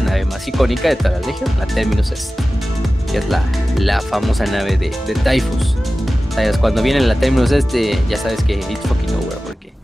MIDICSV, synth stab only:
0, 0, Header, 1, 2, 480
1, 0, Start_track
1, 0, Tempo, 461538
1, 1040, Time_signature, 4, 2, 24, 8
1, 9910, End_track
2, 0, Start_track
2, 0, Title_t, "Synth stab"
2, 0, Program_c, 0, 62
2, 800, Note_on_c, 0, 52, 93
2, 800, Note_on_c, 0, 57, 87
2, 800, Note_on_c, 0, 69, 103
2, 913, Note_off_c, 0, 52, 0
2, 913, Note_off_c, 0, 57, 0
2, 913, Note_off_c, 0, 69, 0
2, 1280, Note_on_c, 0, 52, 92
2, 1280, Note_on_c, 0, 57, 82
2, 1280, Note_on_c, 0, 69, 99
2, 1393, Note_off_c, 0, 52, 0
2, 1393, Note_off_c, 0, 57, 0
2, 1393, Note_off_c, 0, 69, 0
2, 1520, Note_on_c, 0, 52, 88
2, 1520, Note_on_c, 0, 57, 77
2, 1520, Note_on_c, 0, 69, 94
2, 1633, Note_off_c, 0, 52, 0
2, 1633, Note_off_c, 0, 57, 0
2, 1633, Note_off_c, 0, 69, 0
2, 1760, Note_on_c, 0, 52, 69
2, 1760, Note_on_c, 0, 57, 67
2, 1760, Note_on_c, 0, 69, 81
2, 1873, Note_off_c, 0, 52, 0
2, 1873, Note_off_c, 0, 57, 0
2, 1873, Note_off_c, 0, 69, 0
2, 2719, Note_on_c, 0, 52, 102
2, 2719, Note_on_c, 0, 57, 96
2, 2719, Note_on_c, 0, 69, 112
2, 2888, Note_off_c, 0, 52, 0
2, 2888, Note_off_c, 0, 57, 0
2, 2888, Note_off_c, 0, 69, 0
2, 3199, Note_on_c, 0, 52, 89
2, 3199, Note_on_c, 0, 57, 82
2, 3199, Note_on_c, 0, 69, 101
2, 3313, Note_off_c, 0, 52, 0
2, 3313, Note_off_c, 0, 57, 0
2, 3313, Note_off_c, 0, 69, 0
2, 3440, Note_on_c, 0, 52, 87
2, 3440, Note_on_c, 0, 57, 77
2, 3440, Note_on_c, 0, 69, 94
2, 3553, Note_off_c, 0, 52, 0
2, 3553, Note_off_c, 0, 57, 0
2, 3553, Note_off_c, 0, 69, 0
2, 3680, Note_on_c, 0, 52, 69
2, 3680, Note_on_c, 0, 57, 65
2, 3680, Note_on_c, 0, 69, 81
2, 3793, Note_off_c, 0, 52, 0
2, 3793, Note_off_c, 0, 57, 0
2, 3793, Note_off_c, 0, 69, 0
2, 4639, Note_on_c, 0, 52, 96
2, 4639, Note_on_c, 0, 57, 83
2, 4640, Note_on_c, 0, 69, 104
2, 4753, Note_off_c, 0, 52, 0
2, 4753, Note_off_c, 0, 57, 0
2, 4753, Note_off_c, 0, 69, 0
2, 5119, Note_on_c, 0, 52, 88
2, 5119, Note_on_c, 0, 57, 82
2, 5119, Note_on_c, 0, 69, 94
2, 5233, Note_off_c, 0, 52, 0
2, 5233, Note_off_c, 0, 57, 0
2, 5233, Note_off_c, 0, 69, 0
2, 5359, Note_on_c, 0, 52, 89
2, 5359, Note_on_c, 0, 57, 80
2, 5359, Note_on_c, 0, 69, 97
2, 5473, Note_off_c, 0, 52, 0
2, 5473, Note_off_c, 0, 57, 0
2, 5473, Note_off_c, 0, 69, 0
2, 5600, Note_on_c, 0, 52, 74
2, 5600, Note_on_c, 0, 57, 70
2, 5600, Note_on_c, 0, 69, 80
2, 5713, Note_off_c, 0, 52, 0
2, 5713, Note_off_c, 0, 57, 0
2, 5713, Note_off_c, 0, 69, 0
2, 6560, Note_on_c, 0, 52, 100
2, 6560, Note_on_c, 0, 57, 91
2, 6560, Note_on_c, 0, 69, 105
2, 6673, Note_off_c, 0, 52, 0
2, 6673, Note_off_c, 0, 57, 0
2, 6673, Note_off_c, 0, 69, 0
2, 7040, Note_on_c, 0, 52, 89
2, 7040, Note_on_c, 0, 57, 83
2, 7040, Note_on_c, 0, 69, 104
2, 7153, Note_off_c, 0, 52, 0
2, 7153, Note_off_c, 0, 57, 0
2, 7153, Note_off_c, 0, 69, 0
2, 7279, Note_on_c, 0, 57, 80
2, 7279, Note_on_c, 0, 69, 101
2, 7280, Note_on_c, 0, 52, 85
2, 7393, Note_off_c, 0, 52, 0
2, 7393, Note_off_c, 0, 57, 0
2, 7393, Note_off_c, 0, 69, 0
2, 7520, Note_on_c, 0, 69, 80
2, 7521, Note_on_c, 0, 52, 70
2, 7521, Note_on_c, 0, 57, 63
2, 7633, Note_off_c, 0, 69, 0
2, 7634, Note_off_c, 0, 52, 0
2, 7634, Note_off_c, 0, 57, 0
2, 8480, Note_on_c, 0, 69, 105
2, 8481, Note_on_c, 0, 52, 91
2, 8481, Note_on_c, 0, 57, 91
2, 8594, Note_off_c, 0, 52, 0
2, 8594, Note_off_c, 0, 57, 0
2, 8594, Note_off_c, 0, 69, 0
2, 8960, Note_on_c, 0, 52, 89
2, 8960, Note_on_c, 0, 57, 83
2, 8961, Note_on_c, 0, 69, 99
2, 9073, Note_off_c, 0, 52, 0
2, 9073, Note_off_c, 0, 57, 0
2, 9074, Note_off_c, 0, 69, 0
2, 9200, Note_on_c, 0, 52, 88
2, 9200, Note_on_c, 0, 57, 84
2, 9200, Note_on_c, 0, 69, 98
2, 9313, Note_off_c, 0, 52, 0
2, 9313, Note_off_c, 0, 57, 0
2, 9314, Note_off_c, 0, 69, 0
2, 9440, Note_on_c, 0, 52, 70
2, 9440, Note_on_c, 0, 57, 65
2, 9440, Note_on_c, 0, 69, 82
2, 9553, Note_off_c, 0, 52, 0
2, 9553, Note_off_c, 0, 57, 0
2, 9553, Note_off_c, 0, 69, 0
2, 9910, End_track
0, 0, End_of_file